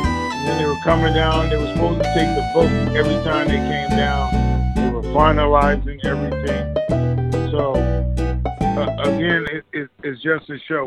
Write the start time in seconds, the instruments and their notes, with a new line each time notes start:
0.03 upright bass E2, steel-string acoustic guitar E3 B3 D4 G4, five-string banjo G5, violin B5
0.30 five-string banjo E5, violin A5
0.46 steel-string acoustic guitar E3 B3 D4 G4
0.88 upright bass B1, steel-string acoustic guitar E3 B3 D4 G4, five-string banjo E5, violin G5
1.31 steel-string acoustic guitar E3 B3 D4 G4, five-string banjo B4, violin E5
1.59 steel-string acoustic guitar B3 D4 G4
1.75 upright bass A1, steel-string acoustic guitar D3 G3 D4 E4 A4
2.00 five-string banjo D5, violin F#5
2.19 steel-string acoustic guitar D3 G3 D4 E4 A4
2.60 upright bass E1, steel-string acoustic guitar D3 G3 D4 E4 A4, five-string banjo A4, violin E5
2.87 five-string banjo A4, violin D5
3.04 steel-string acoustic guitar D3 G3 D4 E4 A4
3.29 steel-string acoustic guitar E4 A4, five-string banjo C5, violin E5
3.33 steel-string acoustic guitar D4
3.46 upright bass D2, steel-string acoustic guitar D3 A3 C4 F#4 A4, five-string banjo D5, violin F#5
3.89 upright bass C2, steel-string acoustic guitar D3 A3 C4 F#4 A4
4.32 upright bass B1, steel-string acoustic guitar D3 A3 C4 F#4 A4
4.75 upright bass A1, steel-string acoustic guitar D3 A3 C4 F#4 A4
5.03 steel-string acoustic guitar C4 F#4 A4
5.18 upright bass G1, steel-string acoustic guitar D3 G3 B3 D4 G4
5.61 steel-string acoustic guitar D3 G3 B3 D4 G4
6.03 upright bass D2, steel-string acoustic guitar D3 G3 B3 D4 G4, five-string banjo B4
6.32 five-string banjo C5
6.47 steel-string acoustic guitar D3 G3 B3 D4 G4, five-string banjo D5
6.76 five-string banjo D#5
6.89 upright bass E1, steel-string acoustic guitar E3 B3 E4 G4, five-string banjo E5
7.18 five-string banjo G4
7.32 steel-string acoustic guitar E3 B3 E4 G4, five-string banjo B4
7.59 five-string banjo E5
7.74 upright bass B1, steel-string acoustic guitar E3 B3 E4 G4, five-string banjo D5
8.17 steel-string acoustic guitar E3 B3 E4 G4
8.45 five-string banjo F#5
8.61 upright bass A1, steel-string acoustic guitar E3 G3 C#4 E4 A4, five-string banjo G5
8.87 five-string banjo E5
9.04 steel-string acoustic guitar E3 G3 C#4 E4 A4, five-string banjo C#5
9.30 five-string banjo A4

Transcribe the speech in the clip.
and then they were coming down. They were supposed to take the vote every time they came down. They were finalizing everything. So uh, again, it, it, it's just a show.